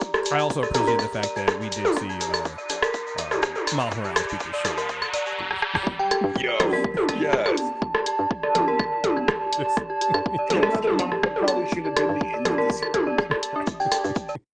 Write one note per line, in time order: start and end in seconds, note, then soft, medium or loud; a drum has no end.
0.00 5.38 G4 medium
0.00 5.38 D5 medium
0.00 5.38 A#5 medium
0.00 kick loud
0.00 riser medium
0.00 shaker medium
0.14 0.16 G4 medium
0.14 cross-stick medium
0.14 shaker soft
0.25 0.28 G4 medium
0.25 closed hi-hat medium
0.25 shaker medium
0.39 shaker soft
0.50 kick loud
0.50 shaker medium
0.63 0.67 D5 medium
0.63 cross-stick soft
0.63 shaker soft
0.74 0.80 G4 medium
0.74 1.43 A#5 medium
0.74 closed hi-hat medium
0.74 high tom medium
0.74 low conga medium
0.74 shaker medium
0.87 0.93 A#4 loud
0.87 shaker soft
0.99 kick loud
0.99 cross-stick soft
0.99 claves medium
0.99 shaker medium
1.12 shaker soft
1.23 1.26 D5 medium
1.23 kick medium
1.23 closed hi-hat medium
1.23 shaker medium
1.36 1.41 G4 medium
1.36 shaker soft
1.48 kick loud
1.48 cross-stick loud
1.48 cross-stick medium
1.48 shaker soft
1.61 shaker soft
1.72 closed hi-hat medium
1.72 shaker medium
1.85 high tom medium
1.85 shaker soft
1.97 kick loud
1.97 cross-stick soft
1.97 shaker soft
2.09 2.11 G4 medium
2.09 shaker soft
2.21 2.23 G4 medium
2.21 closed hi-hat medium
2.21 shaker medium
2.34 cross-stick soft
2.34 claves medium
2.34 shaker soft
2.45 kick loud
2.45 shaker soft
2.58 2.62 D5 medium
2.58 shaker soft
2.69 2.76 G4 medium
2.69 closed hi-hat medium
2.69 low conga medium
2.69 shaker medium
2.82 2.88 A#4 loud
2.82 cross-stick medium
2.82 shaker soft
2.94 kick loud
2.94 shaker medium
3.07 shaker soft
3.18 3.21 D5 medium
3.18 kick medium
3.18 closed hi-hat medium
3.18 shaker medium
3.31 3.37 G4 medium
3.31 cross-stick soft
3.31 high tom medium
3.31 shaker soft
3.43 kick loud
3.43 cross-stick loud
3.43 shaker medium
3.55 high tom medium
3.55 shaker soft
3.67 cross-stick soft
3.67 closed hi-hat medium
3.67 claves medium
3.67 shaker medium
3.80 shaker soft
3.91 kick loud
3.91 shaker soft
4.04 4.07 G4 medium
4.04 shaker soft
4.16 4.18 G4 medium
4.16 cross-stick medium
4.16 closed hi-hat medium
4.16 shaker medium
4.29 shaker soft
4.40 kick loud
4.40 shaker soft
4.53 4.57 D5 medium
4.53 shaker soft
4.65 4.71 G4 medium
4.65 cross-stick soft
4.65 closed hi-hat medium
4.65 high tom medium
4.65 low conga medium
4.65 shaker medium
4.78 4.83 A#4 loud
4.78 shaker soft
4.89 kick loud
4.89 shaker medium
5.02 cross-stick soft
5.02 claves medium
5.02 shaker soft
5.14 5.17 D5 loud
5.14 kick medium
5.14 closed hi-hat medium
5.14 shaker medium
5.26 5.28 G4 medium
5.26 shaker soft
5.51 cross-stick medium
5.62 cross-stick medium
5.75 cross-stick medium
5.87 5.95 G1 medium
5.87 14.36 G4 loud
5.87 kick loud
5.99 6.02 G4 medium
5.99 6.07 G5 medium
6.11 6.14 G4 medium
6.11 6.19 G5 medium
6.11 cross-stick soft
6.11 closed hi-hat medium
6.11 claves medium
6.24 6.31 G2 loud
6.30 14.36 A5 medium
6.36 14.36 D5 loud
6.36 kick loud
6.48 6.52 D5 medium
6.60 6.76 G1 medium
6.60 6.66 G4 medium
6.60 cross-stick medium
6.60 closed hi-hat loud
6.60 high tom medium
6.60 low conga medium
6.73 6.78 A#4 loud
6.84 7.14 G1 loud
6.84 kick loud
6.97 high tom medium
7.09 7.11 D5 medium
7.09 kick medium
7.09 cross-stick soft
7.09 closed hi-hat medium
7.21 7.47 D1 medium
7.21 7.27 G4 medium
7.33 kick loud
7.33 cross-stick loud
7.46 7.75 G1 loud
7.46 cross-stick soft
7.46 high tom medium
7.46 claves medium
7.57 closed hi-hat loud
7.82 7.90 G1 loud
7.82 kick loud
7.95 7.97 G4 medium
7.95 cross-stick medium
8.06 8.09 G4 medium
8.06 closed hi-hat medium
8.19 8.26 G2 loud
8.31 kick loud
8.43 8.47 D5 medium
8.43 cross-stick soft
8.55 8.71 G1 medium
8.55 8.61 G4 medium
8.55 closed hi-hat loud
8.55 high tom medium
8.55 low conga medium
8.68 8.73 A#4 loud
8.79 9.09 G1 loud
8.79 kick loud
8.79 cross-stick soft
8.79 claves medium
9.04 9.06 D5 medium
9.04 kick medium
9.04 closed hi-hat medium
9.04 high tom medium
9.17 9.43 D1 medium
9.17 9.22 G4 medium
9.28 kick loud
9.28 cross-stick loud
9.28 cross-stick medium
9.41 9.70 G1 loud
9.53 closed hi-hat loud
9.77 9.85 G1 loud
9.77 kick loud
9.77 cross-stick soft
9.90 9.92 G4 medium
10.01 10.04 G4 medium
10.01 closed hi-hat loud
10.14 10.21 G2 loud
10.14 cross-stick soft
10.14 claves medium
10.26 kick loud
10.39 10.42 D5 medium
10.50 10.66 G1 medium
10.50 10.56 G4 medium
10.50 closed hi-hat loud
10.50 high tom medium
10.50 low conga medium
10.63 10.68 A#4 loud
10.63 cross-stick medium
10.75 11.04 G1 loud
10.75 kick loud
10.87 high tom medium
10.99 11.01 D5 medium
10.99 kick medium
10.99 closed hi-hat loud
11.12 11.38 D1 medium
11.12 11.17 G4 medium
11.12 cross-stick soft
11.23 kick loud
11.23 cross-stick loud
11.36 11.65 G1 loud
11.36 high tom medium
11.48 cross-stick soft
11.48 closed hi-hat loud
11.48 claves medium
11.72 11.80 G1 loud
11.72 kick loud
11.85 11.87 G4 medium
11.97 11.99 G4 medium
11.97 cross-stick medium
11.97 closed hi-hat loud
12.09 12.17 G2 loud
12.21 kick loud
12.34 12.37 D5 medium
12.45 12.61 G1 medium
12.45 12.51 G4 medium
12.45 cross-stick soft
12.45 closed hi-hat loud
12.45 high tom medium
12.45 low conga medium
12.58 12.63 A#4 loud
12.70 12.99 G1 loud
12.70 kick loud
12.82 cross-stick soft
12.82 claves medium
12.94 12.96 G4 loud
12.94 kick medium
12.94 closed hi-hat medium
12.94 high tom medium
13.07 13.33 D1 medium
13.07 13.10 D5 medium
13.18 kick loud
13.18 cross-stick loud
13.31 13.39 G1 loud
13.31 cross-stick medium
13.43 closed hi-hat medium
13.56 13.59 D4 medium
13.67 13.75 G1 loud
13.67 kick loud
13.67 shaker soft
13.80 13.82 G4 medium
13.80 13.87 G5 medium
13.80 shaker soft
13.92 13.94 G4 medium
13.92 14.00 G5 medium
13.92 cross-stick soft
13.92 closed hi-hat loud
13.92 claves medium
13.92 shaker loud
14.04 14.12 G2 loud
14.04 shaker soft
14.15 kick loud
14.15 shaker medium
14.29 14.32 D5 medium
14.29 shaker soft